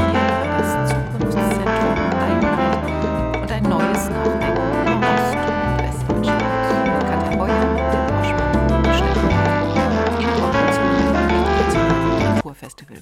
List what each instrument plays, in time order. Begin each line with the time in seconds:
Already playing: upright bass F2, baritone saxophone C3
0.00 trombone E4
0.13 baritone saxophone A2, grand piano G3 B3 C4 E4, trombone C4, high bongo, high conga
0.29 high bongo, high conga
0.44 baritone saxophone A2, trombone D4, high bongo, high conga, claves
0.58 high bongo, high conga
0.74 upright bass C2, high conga
0.90 high bongo, high conga, claves
1.05 upright bass B1, high bongo, high conga
1.19 upright bass A#1, grand piano D#3 G3 A3 D4, high bongo, low bongo, high conga
1.35 baritone saxophone D2, trombone G3, high bongo, high conga
1.50 high bongo, high conga, claves
1.65 baritone saxophone F2, trombone A3, high bongo, high conga
1.81 grand piano F3 G3 C4 D4, high bongo, high conga
1.96 baritone saxophone F2, upright bass F2, grand piano F3 G3 C4 D4, trombone A3, claves
2.04 grand piano F3 G3 C4 F4
2.12 baritone saxophone G2, trombone C4, high bongo, high conga
2.26 baritone saxophone C3, grand piano F3 G3 C4 D4, trombone E4, high bongo, high conga
2.42 upright bass D#2, baritone saxophone A#2, trombone D4, high bongo, low bongo, high conga, claves
2.57 baritone saxophone G2, grand piano F3 G3 C4 E4, trombone C4, high bongo, high conga
2.72 high bongo, high conga
2.82 baritone saxophone A#2, trombone D4
2.87 baritone saxophone C3, trombone D#4, high bongo, high conga, claves
3.02 high bongo, high conga
3.18 upright bass A#1, high conga
3.33 high bongo, high conga, claves
3.48 upright bass C2, high bongo, high conga
3.64 upright bass D2, grand piano F3 G3 C4 C#4, high bongo, low bongo, high conga
3.79 baritone saxophone E2, trombone G3, high bongo, high conga
3.95 high bongo, high conga, claves
4.09 baritone saxophone F2, trombone A3, high bongo, high conga
4.24 grand piano F3 A3 C4 E4, high bongo, high conga
4.40 upright bass A1, baritone saxophone F2, grand piano F3 A3 C4 E4, trombone A3, claves
4.47 grand piano F3 A3 C4 E4
4.56 baritone saxophone A2, trombone C4, high bongo
4.71 baritone saxophone B2, grand piano F3 A3 C4 E4, trombone D4, high bongo, high conga
4.86 upright bass E1, baritone saxophone C3, trombone E4, high bongo, low bongo, high conga, claves
5.01 baritone saxophone G#2, grand piano F3 A3 C4 E4, trombone B3, high bongo, high conga
5.17 high bongo, high conga
5.32 baritone saxophone B2, trombone D4, high bongo, high conga, claves
5.47 high bongo, high conga
5.63 upright bass B1, high conga
5.78 high bongo, high conga, claves
5.94 upright bass B1, high bongo, high conga
6.08 upright bass A1, grand piano F3 G#3 B3 D4, high bongo, low bongo, high conga
6.24 baritone saxophone B2, trombone D4, high bongo, high conga
6.39 baritone saxophone A2, trombone C4, high bongo, high conga, claves
6.55 high bongo, high conga
6.70 grand piano G3 B3 C4 E4, high bongo, high conga
6.86 upright bass E2, grand piano G3 B3 C4 E4, claves
6.94 grand piano G3 B3 C4 D4
7.01 baritone saxophone G2, trombone B3, high bongo, high conga
7.16 grand piano G3 B3 C4 E4, high bongo, high conga
7.31 upright bass D2, high bongo, low bongo, high conga, claves
7.47 baritone saxophone F2, grand piano G3 B3 C4 E4, trombone A3, high bongo, high conga
7.62 grand piano F3 A3 C4 E4, high bongo, high conga
7.77 baritone saxophone A2, trombone C4, high bongo, claves
7.92 high bongo, high conga
8.08 upright bass G1, baritone saxophone B2, trombone D4, high bongo, high conga
8.23 high conga, claves
8.38 upright bass B1, high bongo, high conga
8.53 upright bass C2, grand piano F3 A3 B3 E4, low bongo, high conga
8.69 baritone saxophone C3, trombone E4, low bongo, high conga
8.84 baritone saxophone C3, grand piano E3 G3 B3 D4, trombone E4, high bongo, high conga, long guiro, claves
8.99 baritone saxophone E3, trombone G4, high bongo, high conga
9.14 baritone saxophone C3, trombone E4, high bongo, high conga, short guiro
9.23 grand piano E3 G3 B3 D4
9.30 upright bass G2, baritone saxophone B2, trombone D4, low conga, short guiro, claves
9.45 high bongo, high conga, long guiro
9.61 grand piano E3 G3 B3 D4, high bongo, high conga
9.76 upright bass E2, baritone saxophone G2, trombone C4, high bongo, low bongo, high conga, short guiro, claves
9.91 baritone saxophone F2, trombone A3, high bongo, high conga, short guiro
10.06 baritone saxophone E2, trombone A#3, high bongo, high conga, long guiro
10.22 baritone saxophone F2, trombone A#3, high bongo, high conga, claves
10.37 baritone saxophone A#2, trombone C4, high bongo, high conga, short guiro
10.52 upright bass A1, baritone saxophone A2, trombone C#4, high conga, short guiro
10.60 grand piano E3 G3 A#3 D4
10.68 high bongo, high conga, long guiro, claves
10.83 grand piano F3 G3 C4 C#4, high bongo, high conga
10.98 upright bass D2, high bongo, low bongo, high conga, short guiro
11.13 baritone saxophone C#3, grand piano F3 G3 C4 D#4, trombone F4, high bongo, high conga, short guiro
11.28 baritone saxophone D3, grand piano F3 A3 C4 E4, trombone F4, high bongo, high conga, long guiro, claves
11.44 baritone saxophone E3, trombone G4, high bongo, high conga
11.59 high bongo, high conga, short guiro
11.67 grand piano F3 A3 C4 E4
11.74 upright bass A1, baritone saxophone C3, trombone E4, low conga, short guiro, claves
11.89 high bongo, high conga, low conga, long guiro
12.04 grand piano F3 A3 C4 E4, high bongo, high conga
12.19 upright bass G1, baritone saxophone A2, trombone D4, high bongo, low bongo, high conga, short guiro, claves
12.34 baritone saxophone B2, trombone D4, high bongo, high conga, short guiro